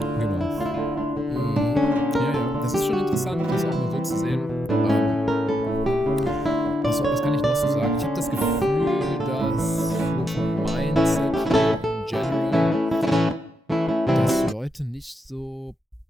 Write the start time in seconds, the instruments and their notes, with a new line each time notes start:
Already playing: nylon-string guitar F4
0.00 nylon-string guitar D3 A3 D4 F4
0.18 nylon-string guitar A3 D4 F4
0.38 nylon-string guitar E4, muted nylon-string guitar stroke
0.57 nylon-string guitar A3 D4 F4
0.66 nylon-string guitar E4
0.74 nylon-string guitar D3 A3 F4
0.78 nylon-string guitar D4 F4
0.97 nylon-string guitar A3 D4 F4
1.16 nylon-string guitar D3, muted nylon-string guitar stroke
1.36 nylon-string guitar C#3 A3 D4 F4
1.56 nylon-string guitar A#2 D4, muted nylon-string guitar stroke
1.76 nylon-string guitar D3 C#4
1.81 nylon-string guitar D3 A#3 D4 F4
1.86 nylon-string guitar D3 A#3 D4 F4
1.90 nylon-string guitar D3 A#3 D4 F4
1.95 nylon-string guitar A#2 D3 A#3 D4 F4
2.14 nylon-string guitar A#3 D4 F4 A#4
2.33 nylon-string guitar A#2 D3 A#3 D4 F4 A4
2.54 nylon-string guitar D3 A#3 D4 F4
2.73 nylon-string guitar G4, muted nylon-string guitar stroke
2.93 nylon-string guitar F#4
3.13 nylon-string guitar C3, muted nylon-string guitar stroke
3.32 nylon-string guitar E3
3.39 nylon-string guitar E3 G3 C4 E4
3.43 nylon-string guitar E3 G3 C4 E4
3.48 nylon-string guitar E3 G3 C4 E4
3.52 nylon-string guitar C3 E3 G3 C4 E4 G4
3.72 nylon-string guitar G3 C4 E4
3.91 nylon-string guitar C3 E3 G3 C4 E4
4.10 nylon-string guitar E3 G3 C4 E4
4.29 nylon-string guitar C3, muted nylon-string guitar stroke
4.49 nylon-string guitar B2
4.69 nylon-string guitar A2 E3 A3 C#4 D4 E4
4.87 nylon-string guitar A3 C#4 E4
5.07 nylon-string guitar A3, muted nylon-string guitar stroke
5.27 nylon-string guitar A3 C#4 E4 A#4
5.47 nylon-string guitar A2 E3 A3 C#4 E4 A4
5.67 nylon-string guitar A3 C#4 E4
5.86 nylon-string guitar A#2 G4, muted nylon-string guitar stroke
6.06 nylon-string guitar C#3 A3 C#4 E4
6.25 nylon-string guitar D3 A3 D4 F4
6.46 nylon-string guitar A3 D4 E4 F4
6.65 muted nylon-string guitar stroke
6.84 nylon-string guitar A3 D4 F4 D5
7.03 nylon-string guitar D3 A3 D4 F4 C#5
7.23 nylon-string guitar A3 D4 F4
7.43 nylon-string guitar D3 D5, muted nylon-string guitar stroke
7.62 nylon-string guitar C#3 A3 D4 F4
7.81 nylon-string guitar A#2 D3 A#3 D4 F4
8.01 nylon-string guitar D3 A#3 C#4 D4 F4
8.21 nylon-string guitar D3 A#3 D4 F4
8.31 nylon-string guitar D3 A#3 D4 F4
8.36 nylon-string guitar D3 A#3 D4 F4
8.40 nylon-string guitar A#2 D3 A#3 D4 F4 A#4
8.60 nylon-string guitar G4, muted nylon-string guitar stroke
8.79 nylon-string guitar D3 A#3 D4 F4
8.87 nylon-string guitar F4
8.99 nylon-string guitar C#3 D3 A#3 D4 F4 G4
9.19 nylon-string guitar A#2 A#3 D4 F4 A4
9.39 nylon-string guitar A2 E3 A3 C#4 E4
9.58 nylon-string guitar E3 A3 C#4 E4
9.78 nylon-string guitar A3 C#4 E4
9.89 nylon-string guitar E3 A3 C#4 E4
9.94 nylon-string guitar E3 A3 C#4 E4
9.99 nylon-string guitar A2 E3 A3 C#4 E4
10.18 nylon-string guitar G3, muted nylon-string guitar stroke
10.27 nylon-string guitar A3
10.37 nylon-string guitar E3 A3 C#4 E4
10.56 nylon-string guitar E3 G3 A3 C#4 E4
10.67 nylon-string guitar A3
10.75 nylon-string guitar A3 C#4 E4
10.96 nylon-string guitar A2 E3 A3 C#4 E4
11.16 nylon-string guitar A3 C#4 E4
11.34 nylon-string guitar A3 C#4 E4 G4
11.45 nylon-string guitar E3 A3 C#4 E4
11.50 nylon-string guitar E3 A3 C#4 E4
11.54 nylon-string guitar A2 E3 A3 C#4 E4 A4
11.73 muted nylon-string guitar stroke
11.84 nylon-string guitar A4
12.13 nylon-string guitar E3 A3 C#4 E4 G4
12.23 nylon-string guitar F4
12.32 nylon-string guitar A3 C#4 E4
12.52 nylon-string guitar A2 E3 A3 C#4 E4
12.72 nylon-string guitar A3 C#4 E4
12.91 nylon-string guitar A3 C#4 E4
13.03 nylon-string guitar E3 A3 C#4 E4
13.07 nylon-string guitar E3 A3 C#4 E4
13.11 nylon-string guitar A2 E3 A3 C#4 E4
13.30 muted nylon-string guitar stroke
13.70 nylon-string guitar E3 A3 C#4 E4
13.89 nylon-string guitar A3 C#4 E4
14.07 nylon-string guitar C3 E3 G3 C4 E4
14.28 nylon-string guitar G3 C4 E4 F#4
14.47 nylon-string guitar G4, muted nylon-string guitar stroke